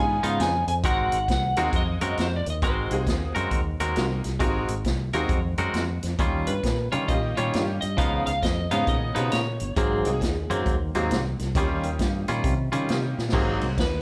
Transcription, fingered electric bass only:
Already playing: G#2
0.24 G#2
0.40 F2
0.67 F2
0.84 G#1
1.13 G#1
1.28 C2
1.57 D#2
1.73 F2
2.01 F#2
2.18 F2
2.46 D#2
2.62 G#1
2.91 C2
3.07 D#2
3.36 F#2
3.52 D#2
3.80 D#2
3.97 C2
4.25 C2
4.40 G#1
4.69 G#1
4.85 C2
5.13 D#2
5.29 F2
5.58 F#2
5.74 F2
6.03 F2
6.19 D#2
6.48 G2
6.64 A#2
6.94 C#3
7.09 A#2
7.38 A#2
7.55 G2
7.83 G2
7.98 C#2
8.27 C#2
8.42 F2
8.71 G#2
8.87 A#2
9.17 B2
9.33 A#2
9.61 G1
9.77 G#1
10.06 C2
10.22 D#2
10.50 F#2
10.66 D#2
10.95 D#2
11.11 C2
11.40 C2
11.55 D#2
11.85 D#2
11.99 G2
12.29 A#2
12.44 C3
12.74 C#3
12.90 C3
13.18 A#2
13.34 G#1
13.62 C2
13.78 D#2

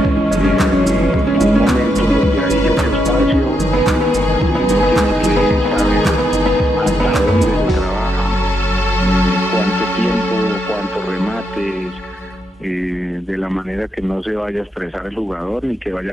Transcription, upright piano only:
Already playing: E3 G#3 C#4
0.04 E3
0.16 E3
0.31 G#3
0.44 C#4
0.59 E3
0.72 C#4
0.86 E3
0.99 E3
1.13 G#3
1.27 C#4
1.41 E3
1.55 C#4
1.69 E3
1.82 E3
1.97 G#3
2.10 C#4
2.24 E3
2.37 C#4
2.51 E3
2.65 E3
2.79 G#3
2.92 C#4
3.06 E3
3.20 C#4
3.33 D#3
3.46 D#3
3.60 E3
3.73 B3
3.87 D#3
4.01 B3
4.14 D#3
4.28 D#3
4.42 E3
4.55 B3
4.69 D#3
4.83 B3
4.96 D#3
5.09 D#3
5.22 E3
5.36 B3
5.51 D#3
5.65 B3
5.78 D#3
5.92 D#3
6.06 E3
6.18 B3
6.32 D#3
6.46 B3
6.59 D#3
6.73 D#3
6.86 E3
7.00 B3
7.14 D#3
7.27 B3
7.41 D#3
7.55 D#3
7.68 F#3

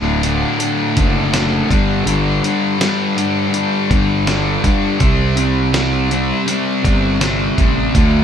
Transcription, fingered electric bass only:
Already playing: D1
0.97 F#1
1.71 G1
2.06 G1
3.90 G1
4.64 G2
5.01 C2
6.85 G1
7.58 A1
7.95 D2

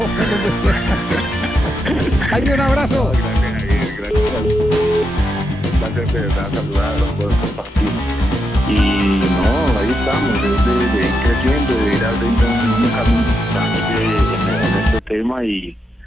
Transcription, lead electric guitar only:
0.00 D5
0.21 C5
0.45 D5
0.65 F5
0.89 D5
1.10 C5
1.32 D5
8.79 F#5
9.00 E5
9.21 G5
9.44 G5
9.90 F#5
10.35 E5
10.80 A5
11.48 G5
12.41 F#5
12.66 E5
12.88 G5
13.10 G5
13.56 F#5
14.01 E5
14.46 A5

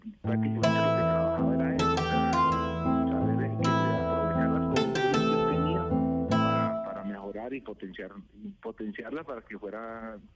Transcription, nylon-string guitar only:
0.24 A2
0.62 E3 A3 C4
1.00 E2
1.37 E3 A3 C4
1.75 E2
2.11 E3 A3 C4
2.47 E2
2.85 E3 A3 C4
3.21 A2
3.59 E3 A3 C4
3.97 E2
4.34 E3 A3 C4
4.73 C3
5.13 E3 A3 C4
5.51 E2
5.90 E3 A3 C4
6.28 A2 E3 A3 C4

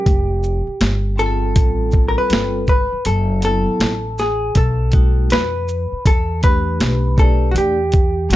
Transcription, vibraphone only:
1.16 G3 C4 F4 G#4
1.26 A4
2.28 G3 C4 F4 A4
3.41 F#3 B3 E4 A4
4.91 G3 A3 D#4 F#4
6.41 A3 D4 G4 B4
7.17 A3 D4 G4 D5
8.29 G3 A3 D4 D5

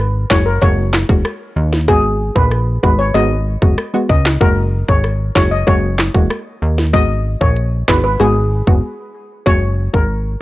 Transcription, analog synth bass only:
Already playing: G#1
0.31 F#1
0.62 F#1
1.09 E1
1.56 D#2
1.88 G#1
2.36 A#1
2.83 G#1
3.15 G#1
3.62 F#1
4.09 C#2
4.41 F#1
4.88 G#1
5.36 F#1
5.68 F#1
6.14 E1
6.62 D#2
6.94 G#1
7.41 A#1
7.89 G#1
8.20 G#1
8.67 F#1
9.46 F#1
9.94 G#1

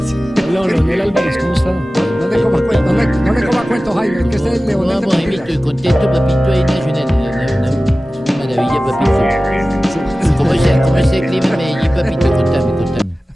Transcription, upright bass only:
Already playing: C2
1.03 D2
2.35 C2
2.74 C2
4.19 D2
5.50 C2
5.90 C2
7.10 A#1
7.48 G1
8.67 A#1
9.06 G1
10.25 F1
10.65 C2
11.82 C#2
12.21 F1

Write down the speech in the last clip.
Hola, Leonel Álvarez, ¿cómo está? No, Bien, no le bien, coma cuento, no le, no le coma cuento, Jaime, es que ¿Cómo- este es el Leonel de mentira. Jaimito? Contento, papito, ahí nacional. Una- una- Es una maravilla, papito. Sí. ¿Cómo, está, ¿Cómo está el clima en Medellín, papito? Contame, contame.